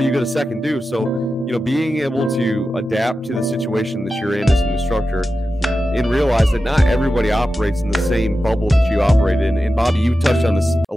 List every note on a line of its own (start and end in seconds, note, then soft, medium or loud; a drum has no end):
0.00 0.54 C3 medium
0.00 0.55 A#3 medium
0.00 0.56 E4 medium
0.00 0.57 D5 medium
0.99 1.70 C3 medium
0.99 1.71 A#3 medium
1.04 1.72 E4 medium
1.04 1.73 C5 medium
2.15 2.85 C3 medium
2.15 2.86 A#3 medium
2.15 2.87 E4 medium
2.21 2.88 C5 medium
3.31 4.01 C3 medium
3.31 4.02 A#3 medium
3.31 4.03 E4 medium
3.36 4.04 D5 medium
4.11 4.19 G5 loud
4.42 5.16 F3 medium
4.42 4.48 E5 medium
4.47 5.28 F1 loud
4.47 5.17 C4 medium
4.47 5.18 A4 medium
4.47 5.19 D5 medium
4.47 5.60 F5 loud
4.47 kick medium
4.47 closed hi-hat medium
5.24 6.42 A1 medium
5.24 closed hi-hat medium
5.61 6.31 F3 medium
5.61 6.32 C4 medium
5.61 6.33 A4 medium
5.61 finger snap loud
5.61 closed hi-hat medium
5.65 6.34 D5 medium
5.65 6.04 E5 medium
6.04 6.39 D5 medium
6.39 6.75 E1 medium
6.39 6.80 A#4 medium
6.39 kick medium
6.39 closed hi-hat medium
6.77 7.52 F1 loud
6.77 7.47 F3 medium
6.77 7.48 C4 medium
6.77 7.49 A4 medium
6.77 kick medium
6.77 closed hi-hat medium
6.81 7.91 A4 medium
6.81 7.50 D5 medium
7.54 8.68 A1 medium
7.54 closed hi-hat medium
7.92 8.62 F3 medium
7.92 8.63 C4 medium
7.92 8.64 A4 medium
7.92 finger snap loud
7.92 closed hi-hat medium
7.98 8.02 B4 medium
8.04 8.68 C5 medium
8.70 9.06 B1 medium
8.70 9.87 E5 loud
8.70 kick medium
8.70 closed hi-hat medium
9.07 9.83 C2 loud
9.07 9.77 C3 medium
9.07 9.78 A#3 medium
9.07 9.79 E4 medium
9.07 kick medium
9.07 closed hi-hat medium
9.13 9.17 C#5 medium
9.19 9.83 D5 medium
9.85 10.85 E2 loud
9.85 10.22 D5 medium
9.85 closed hi-hat medium
10.23 10.85 C3 medium
10.23 10.85 A#3 medium
10.23 10.85 E5 medium
10.23 finger snap loud
10.23 closed hi-hat medium
10.27 10.85 E4 medium
10.27 10.85 G4 medium